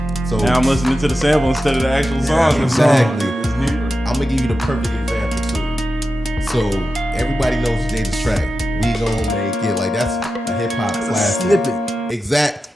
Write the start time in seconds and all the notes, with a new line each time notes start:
Already playing: F1 F3 F5
0.16 F3, closed hi-hat
0.39 closed hi-hat
0.47 closed hi-hat
0.55 closed hi-hat
0.63 F3, open hi-hat
0.74 F1
0.86 F3, clap, closed hi-hat
1.09 F1 F3, closed hi-hat
1.21 cross-stick
1.33 F5, closed hi-hat
1.45 F1
1.56 F3, clap, closed hi-hat
1.62 closed hi-hat
1.68 closed hi-hat
1.74 closed hi-hat
1.80 A#1 A#3, closed hi-hat
2.03 A#3, closed hi-hat
2.27 closed hi-hat
2.39 F2
2.50 A#1 A#3, closed hi-hat
2.62 A#2
2.74 A#3, clap, closed hi-hat
2.85 cross-stick
2.97 A#3, closed hi-hat
3.20 C#5, closed hi-hat
3.44 A#1 A#3, closed hi-hat
3.67 A#1 A#3, closed hi-hat
3.91 A#3, closed hi-hat
4.15 closed hi-hat
4.38 A#3, closed hi-hat
4.49 A#1
4.61 A#3, clap, closed hi-hat
4.84 A#1 A#3, closed hi-hat
5.08 C#5, closed hi-hat
5.31 A#3, closed hi-hat
5.37 closed hi-hat
5.43 closed hi-hat
5.49 closed hi-hat
5.55 D#1 D#4, closed hi-hat
5.78 D#4, closed hi-hat
6.02 closed hi-hat
6.25 D#4, closed hi-hat
6.37 D#1
6.49 D#4, clap, closed hi-hat
6.60 cross-stick
6.72 D#4, closed hi-hat
6.95 F5, closed hi-hat
7.19 D#1 D#4, closed hi-hat
7.42 D#1 D#4, closed hi-hat
7.66 D#4, closed hi-hat
7.89 closed hi-hat
7.97 closed hi-hat
8.05 closed hi-hat
8.13 D#4, open hi-hat
8.24 D#1
8.36 D#4, kick, closed hi-hat
8.59 D#1 D#4, closed hi-hat
8.83 D#1 F5, closed hi-hat
8.95 snare
9.06 D#4, snare, closed hi-hat
9.12 closed hi-hat
9.18 A#1, closed hi-hat
9.24 A#3, closed hi-hat
9.30 A#3 F4 C#5, closed hi-hat
9.53 A#3, closed hi-hat
9.63 A#3 F4
9.67 C#5
9.77 closed hi-hat
10.00 A#3, closed hi-hat
10.24 A#3, clap, closed hi-hat
10.35 cross-stick
10.45 A#3 F4, closed hi-hat
10.49 C#5
10.70 C#5, closed hi-hat
10.94 A#3, closed hi-hat
11.15 A#3 F4, closed hi-hat
11.19 C#5
11.41 A#3, closed hi-hat
11.50 A#3 F4
11.55 C#5
11.65 closed hi-hat
11.88 A#3, closed hi-hat